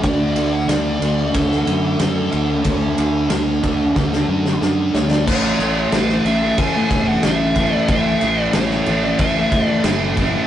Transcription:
0.03 fingered electric bass D2, distorted electric guitar D3 A3 D4, lead electric guitar D5, kick, ride
0.36 fingered electric bass D2, distorted electric guitar A3 D4, ride
0.53 lead electric guitar F#5
0.68 fingered electric bass D2, distorted electric guitar D3 A3, lead electric guitar D5, snare, ride
0.72 distorted electric guitar D4
1.01 fingered electric bass D2, distorted electric guitar A3 D4, ride
1.33 fingered electric bass D2, distorted electric guitar D3 A3 D4, lead electric guitar A4, kick, ride
1.52 snare
1.66 fingered electric bass F#2, distorted electric guitar A3 D4, ride
1.99 fingered electric bass F#2, distorted electric guitar D3 A3 D4, snare, ride
2.32 fingered electric bass D2, distorted electric guitar A3 D4, ride
2.63 fingered electric bass D2, distorted electric guitar D3 A3 D4, kick, ride
2.97 fingered electric bass D2, distorted electric guitar A3 D4, ride
3.29 fingered electric bass D2, distorted electric guitar D3 A3 D4, snare, ride
3.63 fingered electric bass D2, distorted electric guitar A3 D4, kick, ride
3.96 fingered electric bass D2, distorted electric guitar D3 A3 D4, kick, snare
4.13 snare
4.28 fingered electric bass F#2, distorted electric guitar A3 D4
4.46 snare
4.61 fingered electric bass F#2, distorted electric guitar D3 A3 D4, snare
4.94 fingered electric bass D2, distorted electric guitar A3 D4, lead electric guitar C#5, snare
5.11 lead electric guitar D5, snare
5.26 fingered electric bass A1, distorted electric guitar A2 E3 A3, lead electric guitar C#5, kick, crash
5.59 fingered electric bass A1, distorted electric guitar A2 E3 A3, crash
5.92 fingered electric bass A1, distorted electric guitar A2 E3 A3, snare, crash
5.98 lead electric guitar B4
6.09 snare
6.25 fingered electric bass A1, distorted electric guitar A2 E3 A3, lead electric guitar E5, crash
6.42 distorted electric guitar E3 A3
6.58 fingered electric bass A2, lead electric guitar G#5, kick, crash
6.75 distorted electric guitar E3 A3
6.91 fingered electric bass E1, distorted electric guitar A2 E3, kick, snare, crash
6.95 distorted electric guitar A3
7.08 distorted electric guitar E3 A3, lead electric guitar F#5
7.23 fingered electric bass A1, distorted electric guitar A2 E3, lead electric guitar E5, snare, crash
7.27 distorted electric guitar A3
7.55 distorted electric guitar A2 E3, kick, crash
7.60 distorted electric guitar A3
7.73 distorted electric guitar E3 A3, lead electric guitar D5
7.88 fingered electric bass A1, distorted electric guitar A2 E3, lead electric guitar E5, kick, crash
7.93 distorted electric guitar A3
8.21 fingered electric bass A1, distorted electric guitar A2 E3, crash
8.26 distorted electric guitar A3
8.41 lead electric guitar D5
8.53 fingered electric bass A1, distorted electric guitar A2 E3, lead electric guitar C#5, snare, crash
8.58 distorted electric guitar A3
8.71 snare
8.86 fingered electric bass A1, distorted electric guitar A2 E3, crash
8.91 distorted electric guitar A3
9.04 distorted electric guitar E3 A3, lead electric guitar D5
9.19 fingered electric bass A1, lead electric guitar E5, kick, crash
9.36 distorted electric guitar E3 A3
9.52 fingered electric bass A2, distorted electric guitar A2 E3 A3, kick, crash
9.65 distorted electric guitar A3, lead electric guitar D5
9.72 distorted electric guitar E3
9.84 fingered electric bass F#1, distorted electric guitar A2 E3, snare, crash
9.88 distorted electric guitar A3
10.17 distorted electric guitar A2 E3 A3, kick, crash
10.34 distorted electric guitar E3 A3

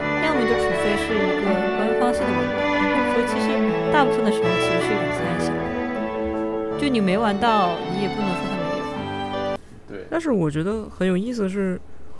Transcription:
Already playing: viola B4
0.00 grand piano D2, cello D4, violin D5
0.17 grand piano D4 F#4 D5
0.35 grand piano D4 F#4 D5, cello F#4, viola A4, violin F#5
0.53 grand piano D4 F#4 D5
0.71 grand piano D4 F#4 D5, cello E4, violin E5
0.91 grand piano D4 F#4 D5
1.08 grand piano F#2, cello D4, viola A4, violin D5
1.27 grand piano D4 F#4 D5
1.46 cello A3, grand piano D4 F#4 D5, viola F#4, violin A4
1.52 cello G3
1.59 cello A3
1.64 grand piano D4 F#4 D5
1.81 grand piano D4 F#4 D5, viola A4
2.01 grand piano D4 F#4 D5
2.18 grand piano G2, cello B3, viola G4, violin B4 D5
2.38 grand piano D4 B4 D5
2.55 cello D4, grand piano D4 B4 D5, viola B4, violin D5
2.74 grand piano D4 B4 D5
2.91 cello B3, grand piano D4 B4 D5, violin B4
3.12 grand piano D4 B4 D5
3.30 grand piano A2, cello A3, violin A4 C#5, viola A4
3.49 grand piano A3 A4 C#5
3.67 cello E3, grand piano A3 A4 C#5, violin E4
3.86 grand piano A3 A4 C#5
4.05 grand piano A3 A4 C#5
4.24 grand piano A3 A4 C#5
4.42 grand piano B1, cello E4, violin D5 E5
4.62 grand piano D4 F#4 D5
4.80 grand piano D4 F#4 D5, cello D4, viola F#4, violin D5
5.00 grand piano D4 F#4 D5
5.18 grand piano E2, cello B3, viola G#4, violin B4
5.38 grand piano E4 G#4 D5
5.56 grand piano A2, cello B3, viola E4, violin B4 C#5
5.75 grand piano E4 A4 C#5
5.95 cello A3, grand piano E4 A4 C#5, violin A4
6.14 grand piano E4 A4 C#5
6.33 grand piano E4 A4 C#5
6.52 grand piano E4 A4 C#5
6.70 grand piano D2, cello D3, viola A3, violin F#4 D5
6.91 violin D5
7.09 grand piano F#4 A4 D5
7.27 violin F#5
7.46 grand piano F#4 A4 D5, violin A5
7.65 violin G5
7.83 grand piano D2, viola C4, violin A4 F#5
8.21 grand piano D4 A4 C5, violin E5
8.58 grand piano D4 A4 C5, violin D5
8.94 grand piano G2, cello D3, viola B3, violin G4 G5
9.33 grand piano D4 G4 B4, violin D5

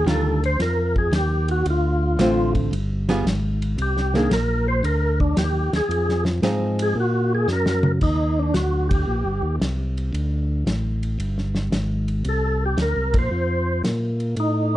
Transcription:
0.05 tonewheel organ D2, hollow-body jazz guitar D#3 G3 D4 F4, snare, hi-hat pedal, ride
0.11 tonewheel organ A4
0.44 tonewheel organ C5, ride
0.59 tonewheel organ F2 A#4, snare, ride
0.96 tonewheel organ G#4, kick
1.12 tonewheel organ D#2 G4, snare, hi-hat pedal, ride
1.48 tonewheel organ F#4, ride
1.65 tonewheel organ D2, ride
1.70 tonewheel organ F4
2.18 tonewheel organ A1, hollow-body jazz guitar D3 A3 C4 F4, snare, hi-hat pedal, ride
2.55 kick, ride
2.71 tonewheel organ G1, ride
3.09 hollow-body jazz guitar G3 B3 F4 G#4, snare, ride
3.25 tonewheel organ G#1, snare, hi-hat pedal, ride
3.62 ride
3.78 tonewheel organ C2, ride
3.82 tonewheel organ G4
3.97 snare
4.14 hollow-body jazz guitar D#3 A#3 D4, tonewheel organ G#4, snare
4.30 tonewheel organ A#1 A#4, snare, hi-hat pedal, ride
4.68 tonewheel organ C5
4.83 tonewheel organ D2 A#4, ride
5.20 tonewheel organ D4, kick
5.36 tonewheel organ D#2 G4, snare, hi-hat pedal, ride
5.73 tonewheel organ D#2 G#4, snare, ride
5.89 tonewheel organ F2, ride
6.09 snare
6.25 snare
6.42 tonewheel organ G#2, hollow-body jazz guitar F3 C4 D#4 G#4, snare, hi-hat pedal, ride
6.79 tonewheel organ G#4, ride
6.95 tonewheel organ A#2
7.00 tonewheel organ F#4
7.35 tonewheel organ G#4
7.48 tonewheel organ F#2, snare, hi-hat pedal
7.52 tonewheel organ A#4
7.66 snare
7.83 mid tom
8.01 tonewheel organ D#2 D#4, kick, crash
8.39 tonewheel organ D4
8.54 tonewheel organ D2 F#4, snare, hi-hat pedal, ride
8.89 tonewheel organ G4, kick, ride
9.07 tonewheel organ A#1
9.25 tonewheel organ G1
9.42 tonewheel organ D#2
9.60 tonewheel organ C2, snare, hi-hat pedal, ride
9.98 ride
10.13 tonewheel organ D2, ride
10.66 tonewheel organ A1, snare, hi-hat pedal, ride
11.03 ride
11.19 tonewheel organ G1, ride
11.38 snare
11.55 snare
11.72 tonewheel organ G#1, snare, hi-hat pedal, ride
12.08 ride
12.25 tonewheel organ C2, ride
12.29 tonewheel organ A4
12.66 tonewheel organ G4
12.77 tonewheel organ D2, snare, hi-hat pedal, ride
12.82 tonewheel organ A#4
12.96 tonewheel organ C2
13.13 tonewheel organ A#1, kick, ride
13.19 tonewheel organ C5
13.31 tonewheel organ F2
13.84 tonewheel organ A#2, snare, hi-hat pedal, ride
14.20 ride
14.37 tonewheel organ A2 D#4, ride

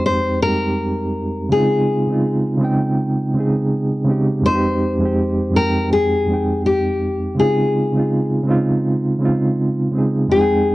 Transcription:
Already playing: reed electric piano F2 G#3 C4 D#4 G4 G#4 G5
0.06 nylon-string guitar C5
0.40 reed electric piano F2 G3 C4, nylon-string guitar A#4
0.45 reed electric piano G#3 D#4 G4
1.49 reed electric piano C#3 G#3 C4, nylon-string guitar G#4
1.55 reed electric piano D#4 F4
2.07 reed electric piano C#3 G#3 C4
2.12 reed electric piano D#4 F4
2.58 reed electric piano C#3 G#3 C4
2.63 reed electric piano D#4 G5
3.34 reed electric piano C#3 G#3 C4
3.39 reed electric piano D#4 G#4
4.05 reed electric piano C#3 G#3 C4
4.10 reed electric piano D#4 G4
4.42 reed electric piano F2 G#3 C4, nylon-string guitar C5
4.47 reed electric piano D#4 F4
4.55 reed electric piano G4
4.98 reed electric piano F2 G#3 C4
5.03 reed electric piano D#4 G4
5.51 reed electric piano F2 G#3 C4
5.56 reed electric piano D#4 G5, nylon-string guitar A#4
5.93 nylon-string guitar G#4
6.27 reed electric piano F2 G#3 C4
6.32 reed electric piano D#4 G5
6.66 nylon-string guitar G4
7.35 reed electric piano C#3 G#3 C4
7.39 reed electric piano D#4 F4, nylon-string guitar G#4
7.92 reed electric piano C#3 G#3 C4
7.97 reed electric piano D#4 F4
8.44 reed electric piano C#3 G#3 C4
8.49 reed electric piano D#4 F4
9.19 reed electric piano C#3 G#3 C4
9.24 reed electric piano D#4 F4
9.92 reed electric piano C#3 G#3 C4
9.97 reed electric piano D#4 G#4
10.28 reed electric piano F2 G#3 C4, nylon-string guitar G#4
10.33 reed electric piano D#4 F4
10.41 reed electric piano G5

